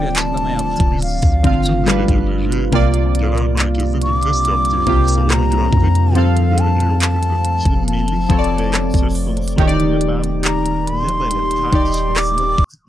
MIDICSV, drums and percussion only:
0, 0, Header, 1, 2, 480
1, 0, Start_track
1, 0, Key_signature, -1, "major"
1, 0, Tempo, 857143
1, 1527, Time_signature, 4, 2, 24, 8
1, 7081, End_track
2, 0, Start_track
2, 0, Title_t, "Drums"
2, 84, Note_on_c, 9, 42, 83
2, 91, Note_on_c, 9, 39, 118
2, 140, Note_off_c, 9, 42, 0
2, 147, Note_off_c, 9, 39, 0
2, 210, Note_on_c, 9, 42, 51
2, 266, Note_off_c, 9, 42, 0
2, 331, Note_on_c, 9, 42, 73
2, 387, Note_off_c, 9, 42, 0
2, 448, Note_on_c, 9, 36, 90
2, 448, Note_on_c, 9, 42, 52
2, 504, Note_off_c, 9, 36, 0
2, 504, Note_off_c, 9, 42, 0
2, 573, Note_on_c, 9, 42, 78
2, 629, Note_off_c, 9, 42, 0
2, 685, Note_on_c, 9, 42, 55
2, 688, Note_on_c, 9, 36, 91
2, 741, Note_off_c, 9, 42, 0
2, 744, Note_off_c, 9, 36, 0
2, 807, Note_on_c, 9, 42, 37
2, 808, Note_on_c, 9, 36, 103
2, 863, Note_off_c, 9, 42, 0
2, 864, Note_off_c, 9, 36, 0
2, 928, Note_on_c, 9, 42, 65
2, 984, Note_off_c, 9, 42, 0
2, 1052, Note_on_c, 9, 37, 92
2, 1052, Note_on_c, 9, 39, 111
2, 1052, Note_on_c, 9, 42, 66
2, 1108, Note_off_c, 9, 37, 0
2, 1108, Note_off_c, 9, 39, 0
2, 1108, Note_off_c, 9, 42, 0
2, 1167, Note_on_c, 9, 36, 95
2, 1171, Note_on_c, 9, 42, 49
2, 1223, Note_off_c, 9, 36, 0
2, 1227, Note_off_c, 9, 42, 0
2, 1413, Note_on_c, 9, 42, 67
2, 1469, Note_off_c, 9, 42, 0
2, 1526, Note_on_c, 9, 42, 61
2, 1527, Note_on_c, 9, 36, 112
2, 1582, Note_off_c, 9, 42, 0
2, 1583, Note_off_c, 9, 36, 0
2, 1645, Note_on_c, 9, 42, 56
2, 1701, Note_off_c, 9, 42, 0
2, 1764, Note_on_c, 9, 42, 84
2, 1820, Note_off_c, 9, 42, 0
2, 1891, Note_on_c, 9, 42, 50
2, 1947, Note_off_c, 9, 42, 0
2, 2002, Note_on_c, 9, 42, 75
2, 2009, Note_on_c, 9, 39, 123
2, 2058, Note_off_c, 9, 42, 0
2, 2065, Note_off_c, 9, 39, 0
2, 2127, Note_on_c, 9, 42, 51
2, 2183, Note_off_c, 9, 42, 0
2, 2249, Note_on_c, 9, 42, 71
2, 2305, Note_off_c, 9, 42, 0
2, 2367, Note_on_c, 9, 42, 52
2, 2423, Note_off_c, 9, 42, 0
2, 2492, Note_on_c, 9, 42, 75
2, 2548, Note_off_c, 9, 42, 0
2, 2604, Note_on_c, 9, 42, 54
2, 2660, Note_off_c, 9, 42, 0
2, 2725, Note_on_c, 9, 42, 38
2, 2726, Note_on_c, 9, 36, 94
2, 2781, Note_off_c, 9, 42, 0
2, 2782, Note_off_c, 9, 36, 0
2, 2847, Note_on_c, 9, 42, 65
2, 2903, Note_off_c, 9, 42, 0
2, 2970, Note_on_c, 9, 42, 68
2, 2971, Note_on_c, 9, 37, 91
2, 2971, Note_on_c, 9, 39, 105
2, 3026, Note_off_c, 9, 42, 0
2, 3027, Note_off_c, 9, 37, 0
2, 3027, Note_off_c, 9, 39, 0
2, 3091, Note_on_c, 9, 42, 48
2, 3147, Note_off_c, 9, 42, 0
2, 3206, Note_on_c, 9, 36, 89
2, 3262, Note_off_c, 9, 36, 0
2, 3334, Note_on_c, 9, 42, 65
2, 3390, Note_off_c, 9, 42, 0
2, 3446, Note_on_c, 9, 42, 61
2, 3502, Note_off_c, 9, 42, 0
2, 3565, Note_on_c, 9, 42, 58
2, 3621, Note_off_c, 9, 42, 0
2, 3683, Note_on_c, 9, 42, 82
2, 3739, Note_off_c, 9, 42, 0
2, 3810, Note_on_c, 9, 42, 53
2, 3866, Note_off_c, 9, 42, 0
2, 3923, Note_on_c, 9, 42, 81
2, 3930, Note_on_c, 9, 39, 121
2, 3979, Note_off_c, 9, 42, 0
2, 3986, Note_off_c, 9, 39, 0
2, 4047, Note_on_c, 9, 42, 52
2, 4103, Note_off_c, 9, 42, 0
2, 4170, Note_on_c, 9, 42, 72
2, 4226, Note_off_c, 9, 42, 0
2, 4286, Note_on_c, 9, 36, 92
2, 4287, Note_on_c, 9, 42, 53
2, 4342, Note_off_c, 9, 36, 0
2, 4343, Note_off_c, 9, 42, 0
2, 4412, Note_on_c, 9, 42, 74
2, 4468, Note_off_c, 9, 42, 0
2, 4525, Note_on_c, 9, 42, 54
2, 4581, Note_off_c, 9, 42, 0
2, 4647, Note_on_c, 9, 36, 96
2, 4647, Note_on_c, 9, 42, 50
2, 4703, Note_off_c, 9, 36, 0
2, 4703, Note_off_c, 9, 42, 0
2, 4727, Note_on_c, 9, 42, 52
2, 4783, Note_off_c, 9, 42, 0
2, 4807, Note_on_c, 9, 42, 50
2, 4863, Note_off_c, 9, 42, 0
2, 4892, Note_on_c, 9, 42, 69
2, 4893, Note_on_c, 9, 37, 94
2, 4893, Note_on_c, 9, 39, 109
2, 4948, Note_off_c, 9, 42, 0
2, 4949, Note_off_c, 9, 37, 0
2, 4949, Note_off_c, 9, 39, 0
2, 5007, Note_on_c, 9, 36, 98
2, 5011, Note_on_c, 9, 42, 50
2, 5063, Note_off_c, 9, 36, 0
2, 5067, Note_off_c, 9, 42, 0
2, 5124, Note_on_c, 9, 46, 61
2, 5180, Note_off_c, 9, 46, 0
2, 5247, Note_on_c, 9, 42, 42
2, 5303, Note_off_c, 9, 42, 0
2, 5307, Note_on_c, 9, 42, 54
2, 5363, Note_off_c, 9, 42, 0
2, 5367, Note_on_c, 9, 36, 105
2, 5367, Note_on_c, 9, 42, 58
2, 5423, Note_off_c, 9, 36, 0
2, 5423, Note_off_c, 9, 42, 0
2, 5428, Note_on_c, 9, 42, 69
2, 5484, Note_off_c, 9, 42, 0
2, 5487, Note_on_c, 9, 42, 55
2, 5543, Note_off_c, 9, 42, 0
2, 5605, Note_on_c, 9, 42, 81
2, 5661, Note_off_c, 9, 42, 0
2, 5732, Note_on_c, 9, 42, 53
2, 5788, Note_off_c, 9, 42, 0
2, 5842, Note_on_c, 9, 42, 79
2, 5849, Note_on_c, 9, 39, 116
2, 5898, Note_off_c, 9, 42, 0
2, 5905, Note_off_c, 9, 39, 0
2, 5967, Note_on_c, 9, 42, 55
2, 6023, Note_off_c, 9, 42, 0
2, 6090, Note_on_c, 9, 42, 69
2, 6146, Note_off_c, 9, 42, 0
2, 6208, Note_on_c, 9, 42, 54
2, 6264, Note_off_c, 9, 42, 0
2, 6332, Note_on_c, 9, 42, 80
2, 6388, Note_off_c, 9, 42, 0
2, 6445, Note_on_c, 9, 42, 53
2, 6501, Note_off_c, 9, 42, 0
2, 6566, Note_on_c, 9, 42, 38
2, 6567, Note_on_c, 9, 36, 97
2, 6622, Note_off_c, 9, 42, 0
2, 6623, Note_off_c, 9, 36, 0
2, 6687, Note_on_c, 9, 42, 64
2, 6743, Note_off_c, 9, 42, 0
2, 6811, Note_on_c, 9, 42, 65
2, 6812, Note_on_c, 9, 37, 90
2, 6812, Note_on_c, 9, 39, 114
2, 6867, Note_off_c, 9, 42, 0
2, 6868, Note_off_c, 9, 37, 0
2, 6868, Note_off_c, 9, 39, 0
2, 6932, Note_on_c, 9, 42, 51
2, 6988, Note_off_c, 9, 42, 0
2, 7047, Note_on_c, 9, 36, 92
2, 7081, Note_off_c, 9, 36, 0
2, 7081, End_track
0, 0, End_of_file